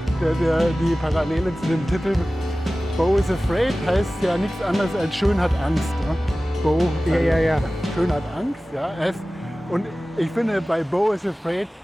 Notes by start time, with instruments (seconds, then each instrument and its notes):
Already playing: pipe organ C4
0.06 fingered electric bass C2, upright piano C2 C3 G3 C4 E4 B4 E5, steel-string acoustic guitar C3 E3 G3 C4 E4 B4, pipe organ B5 E6, kick, ride
0.33 steel-string acoustic guitar G3 C4 E4 B4, ride
0.58 steel-string acoustic guitar C3 E3 G3 C4 E4 B4, upright piano G3 C4 E4 B4 G5, snare, ride
0.84 steel-string acoustic guitar G3 C4 E4 B4, ride
1.10 fingered electric bass G2, steel-string acoustic guitar G3 C4 E4 B4, upright piano G3 C4 E4 B4 E5, kick, ride
1.37 kick, ride
1.62 steel-string acoustic guitar C3 E3 G3 C4 E4 B4, upright piano G3 C4 E4 B4 E5, snare, ride
1.88 steel-string acoustic guitar G3 C4 E4 B4, kick, ride
2.13 upright piano D2 D3 F#3 C4 D4 A4 D5, fingered electric bass D2, steel-string acoustic guitar D3 C4 F#4 A4, pipe organ F#5 D6, kick, ride
2.39 steel-string acoustic guitar C4 F#4 A4, ride
2.65 steel-string acoustic guitar D3 C4 F#4 A4, upright piano F#3 C4 D4 A4 E5, snare, ride
2.91 steel-string acoustic guitar C4 F#4 A4, ride
3.16 fingered electric bass A1, steel-string acoustic guitar D3 C4 F#4 A4, upright piano F#3 C4 D4 A4 D5, kick, ride
3.44 kick, ride
3.68 steel-string acoustic guitar D3 C4 F#4 A4, upright piano F#3 C4 D4 A4 D5, snare, ride
3.83 snare
3.94 upright piano G1 G2 G3 B3 D4 B4 D5, fingered electric bass G1, steel-string acoustic guitar B3 D4 B4, pipe organ B4 G5, kick, ride
4.21 steel-string acoustic guitar G3 B3 D4 B4, ride
4.47 steel-string acoustic guitar B3 D4 B4, ride
4.73 steel-string acoustic guitar G3 B3 D4 B4, upright piano G3 B3 D4 B4 E5, snare, ride
4.98 steel-string acoustic guitar B3 D4 B4, ride
5.24 fingered electric bass D2, steel-string acoustic guitar G3 B3 D4 B4, upright piano G3 B3 D4 B4 E5, kick, ride
5.51 kick, ride
5.76 steel-string acoustic guitar G3 B3 D4 B4, upright piano G3 B3 D4 B4 E5, snare, ride
6.02 steel-string acoustic guitar B3 D4 B4, kick, ride
6.28 upright piano D2 D3 F#3 C4 D4 A4 D5, fingered electric bass D2, steel-string acoustic guitar D3 C4 F#4 A4, pipe organ C5 F#5, kick, ride
6.54 steel-string acoustic guitar C4 F#4 A4, ride
6.79 steel-string acoustic guitar D3 C4 F#4 A4, upright piano F#3 C4 D4 A4 E5, snare, ride
7.06 steel-string acoustic guitar C4 F#4 A4, ride
7.31 fingered electric bass A1, steel-string acoustic guitar D3 C4 F#4 A4, upright piano F#3 C4 D4 A4 D5, kick, ride
7.58 kick, ride
7.83 steel-string acoustic guitar D3 C4 F#4 A4, upright piano F#3 C4 D4 A4 D5, snare, ride
7.97 snare
8.09 steel-string acoustic guitar C4 F#4 A4, kick, ride
8.35 steel-string acoustic guitar E2
8.62 steel-string acoustic guitar D4
8.88 steel-string acoustic guitar E3
9.14 steel-string acoustic guitar G3
9.40 steel-string acoustic guitar B2
9.66 steel-string acoustic guitar E4
9.91 steel-string acoustic guitar E3
10.18 steel-string acoustic guitar D4
10.43 steel-string acoustic guitar E2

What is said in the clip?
der, der, die Parallele zu dem Titel Bo is Afraid heißt ja nichts anderes als Schön hat Angst. Ja? Bo, Ja, ja, ja. Schön hat Angst. Ja? Ist, und ich finde bei Bo is Afraid,